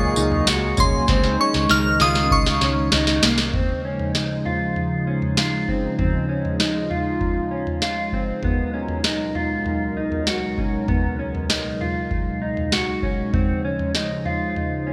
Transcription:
Already playing: fingered electric bass C#2, analog synth pad A#2 F#3 G#3 A#3 G#4, clean electric guitar F4, celesta D#5, synth bell C#6
0.16 fingered electric bass C#2, clean electric guitar D#4, tambourine
0.32 floor tom
0.47 fingered electric bass C#2, clean electric guitar F#4, snare, tambourine
0.77 fingered electric bass C2, clean electric guitar C#4, synth bell C6, kick, floor tom, tambourine
1.08 fingered electric bass C#2, analog synth pad D#3 D#4, clean electric guitar C4, kick, snare
1.24 snare
1.40 clean electric guitar C#4, synth bell C#6
1.54 fingered electric bass C#2, snare
1.69 fingered electric bass C#2, clean electric guitar D#4, synth bell F6, snare
2.00 fingered electric bass C#2, clean electric guitar F4, synth bell D#6, snare
2.15 snare
2.23 celesta C#4
2.28 fingered electric bass C#2, celesta F5, kick
2.32 synth bell C#6
2.46 snare
2.61 fingered electric bass C#2, clean electric guitar C#4, snare
2.92 fingered electric bass C#2, clean electric guitar D#4, snare
3.07 snare
3.23 fingered electric bass C2, clean electric guitar A#3, snare
3.38 snare
3.53 analog synth pad C#3 F3 G#3 D#4 C5, clean electric guitar C4, kick, floor tom
3.85 clean electric guitar C#4
3.99 floor tom
4.15 clean electric guitar D#4, snare
4.45 clean electric guitar F4, floor tom
4.76 floor tom
5.07 clean electric guitar C#4
5.22 floor tom
5.37 clean electric guitar F4, snare
5.68 clean electric guitar C4, kick
5.99 clean electric guitar C4, analog synth pad F4, kick, floor tom
6.29 clean electric guitar C#4
6.45 floor tom
6.60 clean electric guitar D#4, snare
6.90 clean electric guitar F4, floor tom
7.21 kick, floor tom
7.51 clean electric guitar C#4
7.67 floor tom
7.82 clean electric guitar F4, snare
8.13 clean electric guitar C4, kick
8.43 analog synth pad C#2 B2 F#3 G#3 D#4 A#4, clean electric guitar B3, kick, floor tom
8.74 clean electric guitar C#4
8.88 floor tom
9.04 clean electric guitar D#4, snare
9.35 clean electric guitar F4, floor tom
9.66 floor tom
9.97 clean electric guitar D#4
10.12 floor tom
10.27 clean electric guitar F#4, snare
10.58 clean electric guitar C#4, kick
10.88 clean electric guitar B3, kick, floor tom
11.19 clean electric guitar C#4
11.35 floor tom
11.49 clean electric guitar D#4, snare
11.81 clean electric guitar F4, floor tom
12.11 kick, floor tom
12.42 clean electric guitar D#4
12.57 floor tom
12.72 clean electric guitar F#4, snare
13.03 clean electric guitar C#4, kick
13.33 analog synth pad C#3 F3 C5, clean electric guitar C4, kick, floor tom
13.65 clean electric guitar C#4
13.79 floor tom
13.95 clean electric guitar D#4, snare
14.25 clean electric guitar F4, floor tom
14.56 floor tom
14.87 clean electric guitar C#4

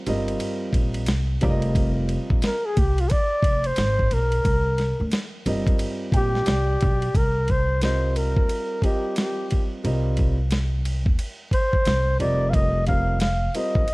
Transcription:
0.06 upright bass G1, grand piano G3 C4 F4 A#4 D#5, ride
0.28 ride
0.40 ride
0.73 upright bass A#1, kick, ride
0.94 ride
1.06 upright bass C2, snare, hi-hat pedal, ride
1.41 upright bass F1, grand piano G3 C4 F4 A#4 D5, kick, ride
1.49 grand piano D#5
1.62 ride
1.75 kick, ride
2.09 ride
2.30 upright bass A#1, kick
2.42 flugelhorn A#4, snare, hi-hat pedal, ride
2.66 flugelhorn G#4
2.77 upright bass C2, flugelhorn G4, kick, ride
2.98 flugelhorn F4, ride
3.10 flugelhorn D5, kick, ride
3.43 upright bass F1, kick, ride
3.64 flugelhorn C5, ride
3.76 upright bass G#1, snare, hi-hat pedal, ride
3.99 kick
4.11 upright bass B1, flugelhorn A#4, ride
4.32 ride
4.45 upright bass C2, kick, ride
4.78 snare, ride
5.00 upright bass D2
5.12 snare, hi-hat pedal, ride
5.46 upright bass G1, grand piano G3 C4 F4 A#4 D#5, ride
5.67 kick, ride
5.79 ride
6.12 upright bass A#1, grand piano G5, kick, ride
6.16 flugelhorn G4
6.35 snare
6.46 upright bass C2, grand piano D5, snare, hi-hat pedal, ride
6.81 upright bass B1, kick, ride
7.02 ride
7.14 upright bass C2, flugelhorn A#4, kick, ride
7.48 flugelhorn C5, kick, ride
7.81 grand piano G3 C4 F4 A#4 D#5, flugelhorn C5, snare, hi-hat pedal, ride
8.16 flugelhorn A#4, ride
8.37 upright bass D#2, kick
8.49 ride
8.82 grand piano G3 C4 F4 A#4 D#5, flugelhorn G4, kick, ride
9.16 flugelhorn G4, snare, hi-hat pedal, ride
9.51 kick, ride
9.84 upright bass C2, grand piano G3 C4 F4 A#4 D#5, ride
10.17 kick, ride
10.51 snare, hi-hat pedal, ride
10.85 ride
11.06 upright bass D#2, kick
11.19 ride
11.51 flugelhorn C5, kick, ride
11.73 kick
11.85 upright bass C2, snare, hi-hat pedal, ride
12.20 upright bass F1, grand piano G3 C4 F4 A#4 D#5, flugelhorn D5, ride
12.50 flugelhorn F5, kick
12.54 flugelhorn D#5, ride
12.87 grand piano G3 C4 F4 A#4 F5, flugelhorn F5, kick, ride
13.20 flugelhorn F5, snare, hi-hat pedal, ride
13.55 grand piano G3 C4 F4 A#4 C5, flugelhorn D#5, ride
13.75 upright bass G1, kick
13.88 ride

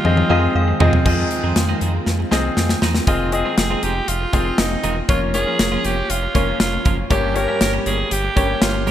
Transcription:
Already playing: alto saxophone F4
0.04 analog synth bass F2, analog synth pad D#3 G#3 C4 F4, grand piano C4 F4 G#4 D#5, muted clean electric guitar stroke, high tom
0.17 muted clean electric guitar stroke, high tom
0.30 analog synth bass F2, clean electric guitar G#3 C4 D#4 G#4, grand piano C4 F4 G#4 D#5, synth bell F5
0.42 muted clean electric guitar stroke
0.55 analog synth bass F2, synth bell F5
0.68 muted clean electric guitar stroke
0.80 analog synth bass F2, clean electric guitar G#3 C4 D#4 G#4, grand piano C4 F4 G#4 D#5, synth bell D#5, floor tom
0.93 muted clean electric guitar stroke, floor tom
1.05 analog synth bass F2, analog synth pad D#3 G#3 C4 F4, clean electric guitar F3 C4 D#4 G#4, grand piano C4 F4 G#4 D#5, kick, crash
1.31 muted clean electric guitar stroke, closed hi-hat
1.43 analog synth bass F2, clean electric guitar F3 C4 D#4 G#4
1.56 analog synth bass F2, muted clean electric guitar stroke, snare, closed hi-hat
1.69 clean electric guitar F3 C4 D#4 G#4
1.81 analog synth bass F2, clean electric guitar F3 C4 D#4 G#4, closed hi-hat
1.94 muted clean electric guitar stroke
2.06 analog synth bass F2, muted clean electric guitar stroke, snare
2.19 muted clean electric guitar stroke
2.31 analog synth bass C2, clean electric guitar F3 C4 D#4 G#4, grand piano C4 F4 G#4 D#5, snare
2.44 muted clean electric guitar stroke
2.57 analog synth bass F2, snare
2.69 muted clean electric guitar stroke, snare
2.82 analog synth bass E2, clean electric guitar F3 C4 D#4 G#4, snare
2.95 muted clean electric guitar stroke, snare
3.07 analog synth bass F1, clean electric guitar D#3 G#3 C4 F4, grand piano C4 F4 G#4 D#5, alto saxophone F4, kick, closed hi-hat
3.32 grand piano C4 F4 G#4 D#5, alto saxophone G#4, muted clean electric guitar stroke, closed hi-hat
3.45 clean electric guitar D#3 G#3 C4 F4
3.58 analog synth bass F1, alto saxophone G#4, muted clean electric guitar stroke, snare, closed hi-hat
3.70 clean electric guitar D#3 G#3 C4 F4
3.83 analog synth bass F1, clean electric guitar D#3 G#3 C4 F4, alto saxophone G4, closed hi-hat
3.96 muted clean electric guitar stroke
4.08 analog synth bass F1, alto saxophone F4, muted clean electric guitar stroke, closed hi-hat
4.21 muted clean electric guitar stroke
4.33 analog synth bass F1, clean electric guitar D#3 G#3 C4 F4, grand piano C4 F4 G#4 F5, kick, closed hi-hat
4.46 muted clean electric guitar stroke
4.58 analog synth bass F1, alto saxophone D#4, snare, closed hi-hat
4.71 muted clean electric guitar stroke
4.83 analog synth bass E1, clean electric guitar D#3 G#3 C4 F4, closed hi-hat
4.96 muted clean electric guitar stroke
5.08 analog synth bass F1, clean electric guitar F3 A#3 C#4 F4, grand piano A#3 C#4 F4 C#5, alto saxophone F4, kick, closed hi-hat
5.34 grand piano A#3 C#4 F4 C#5, alto saxophone G#4, muted clean electric guitar stroke, closed hi-hat
5.47 clean electric guitar F3 A#3 C#4 F4
5.59 analog synth bass F1, snare, closed hi-hat
5.72 clean electric guitar F3 A#3 C#4 F4
5.84 analog synth bass F1, clean electric guitar F3 A#3 C#4 F4, alto saxophone G4, closed hi-hat
5.97 muted clean electric guitar stroke
6.10 analog synth bass F1, alto saxophone F4, muted clean electric guitar stroke, closed hi-hat
6.22 muted clean electric guitar stroke
6.34 analog synth bass F1, clean electric guitar F3 A#3 C#4 F4, grand piano A#3 C#4 F4 C#5, kick, closed hi-hat
6.48 clean electric guitar F3 A#3 C#4 F4
6.60 analog synth bass F1, alto saxophone F4, snare, closed hi-hat
6.73 muted clean electric guitar stroke
6.85 analog synth bass F#1, clean electric guitar F3 A#3 C#4 F4, kick, closed hi-hat
6.98 muted clean electric guitar stroke
7.10 analog synth bass G1, grand piano G2 A#3 C#4 G4 C#5, clean electric guitar G3 A#3 C#4 G4, alto saxophone G4, kick, closed hi-hat
7.35 grand piano A#3 C#4 G4 C#5, alto saxophone A#4, muted clean electric guitar stroke, closed hi-hat
7.48 clean electric guitar G3 A#3 C#4 G4
7.61 analog synth bass G1, alto saxophone A#4, muted clean electric guitar stroke, snare, closed hi-hat
7.73 clean electric guitar G3 A#3 C#4 G4
7.86 analog synth bass G1, clean electric guitar G3 A#3 C#4 G4, alto saxophone G#4, closed hi-hat
7.99 muted clean electric guitar stroke
8.11 analog synth bass G1, alto saxophone G4, muted clean electric guitar stroke, closed hi-hat
8.24 muted clean electric guitar stroke
8.36 analog synth bass G1, clean electric guitar G3 A#3 C#4 G4, grand piano A#3 C#4 G4 C#5, kick, closed hi-hat
8.49 muted clean electric guitar stroke
8.62 analog synth bass G1, alto saxophone F4, snare, closed hi-hat
8.74 muted clean electric guitar stroke
8.87 analog synth bass B1, clean electric guitar G3 A#3 C#4 G4, open hi-hat

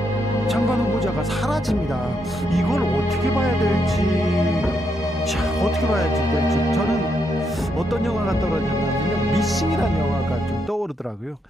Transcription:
Already playing: double bass section G#1, synth drone G#1, cello section G#2, viola section A#3, violin section G#4 C5
1.68 double bass section F1, synth drone F2, cello section F2, viola section G#3, violin section G#4 D#5 C6 C#6, taiko
2.42 taiko
3.90 taiko
4.62 cello section D#2, synth drone D#2, double bass section D#2, viola section A#3, violin section G4, taiko
5.36 taiko
6.84 taiko
7.58 double bass section F1, cello section F2, synth drone F2, viola section G#3, violin section G#4 C#5 F5 G#5, taiko
8.32 taiko
9.80 taiko
10.55 synth drone G#1

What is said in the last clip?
장관 후보자가 사라집니다. 이걸 어떻게 봐야 될지, 자, 어떻게 봐야 될지. 저는 어떤 영화가 떨어졌냐면요. 미싱이라는 영화가 좀 떠오르더라고요.